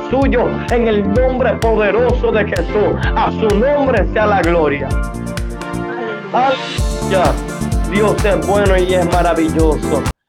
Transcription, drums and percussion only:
0.22 kick
0.69 finger snap, kick
1.16 kick
1.62 finger snap, kick
2.09 kick
2.56 finger snap, kick
3.03 kick
3.50 finger snap, kick
3.97 kick
4.44 finger snap, kick
4.91 kick, shaker
5.03 shaker
5.14 shaker
5.27 shaker
5.37 finger snap, kick, shaker
5.50 shaker
5.61 finger snap, shaker
5.74 shaker
6.78 kick, closed hi-hat, crash, tambourine, shaker
6.90 closed hi-hat, tambourine, shaker
7.02 open hi-hat, shaker
7.14 closed hi-hat, shaker
7.25 kick, snare, clap, closed hi-hat, tambourine, shaker
7.37 closed hi-hat, shaker
7.48 open hi-hat, tambourine, shaker
7.61 closed hi-hat, shaker
7.72 kick, closed hi-hat, tambourine, shaker
7.84 closed hi-hat, shaker
7.95 open hi-hat, tambourine, shaker
8.08 closed hi-hat, shaker
8.19 kick, snare, clap, closed hi-hat, tambourine, shaker
8.31 closed hi-hat, shaker
8.42 open hi-hat, tambourine, shaker
8.55 closed hi-hat, shaker
8.66 kick, closed hi-hat, tambourine, shaker
8.78 closed hi-hat, tambourine, shaker
8.89 open hi-hat, shaker
9.02 closed hi-hat, shaker
9.12 kick, snare, clap, closed hi-hat, tambourine, shaker
9.25 closed hi-hat, shaker
9.36 open hi-hat, tambourine, shaker
9.48 closed hi-hat, shaker
9.59 kick, closed hi-hat, tambourine, shaker
9.72 closed hi-hat, shaker
9.83 open hi-hat, tambourine, shaker
9.95 closed hi-hat, tambourine, shaker
10.06 kick, snare, clap, closed hi-hat, tambourine, shaker

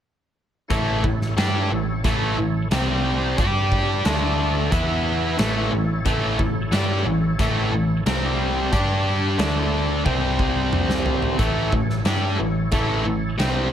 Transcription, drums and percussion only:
0.70 kick, closed hi-hat
1.04 kick
1.22 snare
1.38 snare, closed hi-hat
2.04 kick, closed hi-hat
2.71 snare, closed hi-hat
3.38 kick, closed hi-hat
3.72 kick
4.05 snare, closed hi-hat
4.72 kick, closed hi-hat
5.39 snare, closed hi-hat
6.06 kick, closed hi-hat
6.39 kick
6.72 snare, closed hi-hat
7.39 kick, closed hi-hat
8.06 snare, closed hi-hat
8.73 kick, closed hi-hat
9.39 snare, closed hi-hat
10.06 kick
10.39 kick
10.73 mid tom
10.90 snare
11.06 floor tom
11.22 floor tom
11.39 kick, closed hi-hat
11.72 kick
11.90 snare
12.05 snare, closed hi-hat
12.72 kick, closed hi-hat
13.39 snare, closed hi-hat

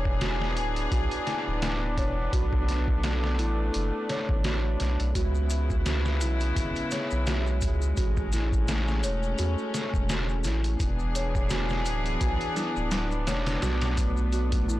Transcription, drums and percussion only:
0.05 kick
0.21 snare, closed hi-hat
0.42 snare
0.57 closed hi-hat
0.76 closed hi-hat
0.92 kick, closed hi-hat
1.11 closed hi-hat
1.27 snare, closed hi-hat
1.62 snare, closed hi-hat
1.98 kick, closed hi-hat
2.33 kick, closed hi-hat
2.53 kick
2.68 snare, closed hi-hat
2.88 kick
3.03 snare, closed hi-hat
3.24 snare
3.39 closed hi-hat
3.74 closed hi-hat
4.09 snare, closed hi-hat
4.29 kick
4.44 snare, closed hi-hat
4.80 snare, closed hi-hat
5.00 closed hi-hat
5.15 kick, closed hi-hat, maracas
5.35 maracas
5.50 closed hi-hat, maracas
5.70 kick, maracas
5.86 snare, closed hi-hat, maracas
6.05 snare, maracas
6.21 closed hi-hat, maracas
6.40 closed hi-hat, maracas
6.56 kick, closed hi-hat, maracas
6.76 closed hi-hat, maracas
6.91 snare, closed hi-hat, maracas
7.11 maracas
7.26 snare, closed hi-hat, maracas
7.47 maracas
7.61 kick, closed hi-hat, maracas
7.82 maracas
7.97 kick, closed hi-hat, maracas
8.17 kick, maracas
8.32 snare, closed hi-hat, maracas
8.53 kick, maracas
8.68 snare, closed hi-hat, maracas
8.88 snare, maracas
9.03 closed hi-hat, maracas
9.23 maracas
9.38 closed hi-hat, maracas
9.58 maracas
9.74 snare, closed hi-hat, maracas
9.94 kick, maracas
10.09 snare, closed hi-hat, maracas
10.29 maracas
10.44 snare, closed hi-hat, maracas
10.64 closed hi-hat, maracas
10.80 kick, closed hi-hat, maracas
10.99 maracas
11.15 closed hi-hat, maracas
11.35 kick, maracas
11.50 snare, closed hi-hat, maracas
11.69 snare, maracas
11.85 closed hi-hat, maracas
12.06 closed hi-hat, maracas
12.21 kick, closed hi-hat, maracas
12.41 closed hi-hat, maracas
12.56 snare, closed hi-hat, maracas
12.76 maracas
12.91 snare, closed hi-hat, maracas
13.11 maracas
13.27 snare, closed hi-hat, maracas
13.46 snare, closed hi-hat, maracas
13.62 snare, closed hi-hat, maracas
13.81 snare, closed hi-hat, maracas
13.97 kick, closed hi-hat, maracas
14.17 maracas
14.32 closed hi-hat, maracas
14.52 kick, closed hi-hat, maracas
14.69 maracas

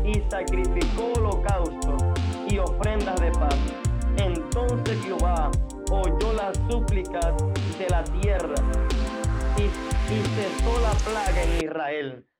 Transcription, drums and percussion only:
0.14 kick, closed hi-hat
0.31 closed hi-hat
0.48 closed hi-hat
0.64 closed hi-hat
0.81 snare, closed hi-hat
0.98 closed hi-hat
1.15 kick, closed hi-hat
1.32 closed hi-hat
1.49 kick, closed hi-hat
1.65 closed hi-hat
1.82 closed hi-hat
1.99 closed hi-hat
2.16 snare, closed hi-hat
2.33 closed hi-hat
2.50 kick, closed hi-hat
2.67 closed hi-hat
2.84 kick, closed hi-hat
3.00 snare, closed hi-hat
3.17 closed hi-hat
3.34 closed hi-hat
3.51 snare, closed hi-hat
3.68 closed hi-hat
3.85 kick, closed hi-hat
4.02 closed hi-hat
4.18 kick, closed hi-hat
4.35 closed hi-hat
4.52 kick, closed hi-hat
4.69 closed hi-hat
4.86 snare, closed hi-hat
5.03 closed hi-hat
5.19 closed hi-hat
5.37 closed hi-hat
5.53 kick, closed hi-hat
5.70 closed hi-hat
5.87 closed hi-hat
6.04 closed hi-hat
6.21 snare, closed hi-hat
6.38 closed hi-hat
6.54 kick, closed hi-hat
6.71 closed hi-hat
6.88 kick, closed hi-hat
7.05 closed hi-hat
7.22 closed hi-hat
7.39 closed hi-hat
7.56 snare, closed hi-hat
7.72 closed hi-hat
7.89 kick, closed hi-hat
8.06 closed hi-hat
8.23 kick, closed hi-hat
8.40 closed hi-hat
8.57 closed hi-hat
8.74 closed hi-hat
8.90 snare, closed hi-hat
9.07 closed hi-hat
9.24 kick, closed hi-hat
9.41 closed hi-hat
9.58 kick, closed hi-hat
9.74 closed hi-hat
9.91 kick, closed hi-hat
10.08 closed hi-hat
10.25 snare, closed hi-hat
10.42 closed hi-hat
10.59 closed hi-hat
10.75 closed hi-hat
10.92 kick, closed hi-hat
11.09 closed hi-hat
11.26 closed hi-hat
11.43 closed hi-hat

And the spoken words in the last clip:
Y sacrificó holocausto y ofrendas de paz. Entonces Jehová oyó las súplicas de la tierra y, y cesó la plaga en Israel.